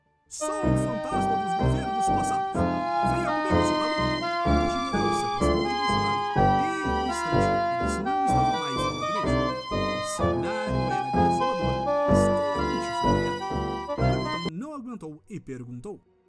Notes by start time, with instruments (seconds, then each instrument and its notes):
0.41 bandoneon D#4 D#5
0.62 grand piano C2 C3 D#3 G3 D#4, double bass C2, violin section G5
1.11 double bass G1, grand piano G1 G2 C3 D#3 G3 D#4, bandoneon G4 G5
1.59 grand piano C2 C3 D#3 G3 D#4, double bass C2, bandoneon C5 C6
1.84 bandoneon G4 G5
2.07 grand piano G1 G2 C3 D#3 G3 D#4, double bass G1
2.54 grand piano F2 C3 F3 G#3 D#4, double bass F2, bandoneon F4 F5, violin section G#5
3.02 grand piano C2 C3 F3 G#3 D#4, double bass C2
3.27 bandoneon D#4 D#5
3.50 grand piano F2 C3 F3 G#3 D#4, double bass F2, violin section C6
3.98 grand piano C2 C3 F3 G#3 D#4, double bass C2
4.22 bandoneon F4 F5
4.45 grand piano D2 D3 F3 G#3 F4, double bass D2, violin section D6
4.93 grand piano G#1 G#2 D3 F3 G#3 F4, double bass G#1, bandoneon G#4 G#5
5.40 double bass D2, grand piano D2 D3 F3 G#3 F4, bandoneon D5 D6, violin section C6
5.64 bandoneon G#4 G#5
5.88 grand piano G#1 G#2 D3 F3 G#3 F4, double bass G#1
6.35 grand piano G1 G2 D3 G3 B3 G4, double bass G1, bandoneon G4 G5, violin section B5
6.84 grand piano D2 D3 G3 B3 G4, double bass D2
7.09 bandoneon F4 F5
7.32 grand piano G1 G2 D3 G3 B3 G4, double bass G1
7.80 grand piano D2 D3 G3 B3 G4, double bass D2
8.06 bandoneon G4 G5
8.28 grand piano C2 C3 D3 G3 C4 D#4, double bass C2, violin section D6
8.53 bandoneon B4 B5
8.75 grand piano G1 G2 D3 G3 C4 D#4, double bass G1, bandoneon C5 C6
9.01 bandoneon D#5 D#6
9.17 violin section B5
9.23 grand piano C2 C3 D3 G3 C4 D#4, double bass C2, bandoneon D5 D6, violin section C6
9.48 bandoneon C5 C6
9.71 grand piano G1 G2 D3 G3 C4 D#4, double bass G1, bandoneon D#5 D#6
10.19 grand piano F2 C3 F3 G#3 F4, double bass F2, bandoneon D5 D6, violin section G#5
10.44 bandoneon C5 C6
10.66 grand piano C2 C3 F3 G#3 F4, double bass C2
10.90 bandoneon G4 G5
11.13 grand piano F2 C3 F3 G#3 F4, double bass F2, bandoneon G#4 G#5
11.40 bandoneon C5 C6
11.61 grand piano C2 C3 F3 G#3 F4, double bass C2
11.86 bandoneon D4 D5
12.07 grand piano G1 G2 D3 G3 B3 F4, double bass G1, violin section B5
12.55 grand piano D2 D3 G3 B3 F4, double bass D2, bandoneon F4 F5
13.03 grand piano G1 G2 D3 G3 B3 F4, double bass G1, bandoneon B4 B5
13.41 bandoneon G4 G5
13.50 grand piano D2 D3 G3 B3 F4, double bass D2
13.88 bandoneon D4 D5
13.97 grand piano C2 C3 D#3 G3 C4 G4, double bass C2, bandoneon F5, violin section C6
14.02 bandoneon F4
14.25 bandoneon D#4 D#5
14.45 grand piano G1 G2 D#3 G3 C4 G4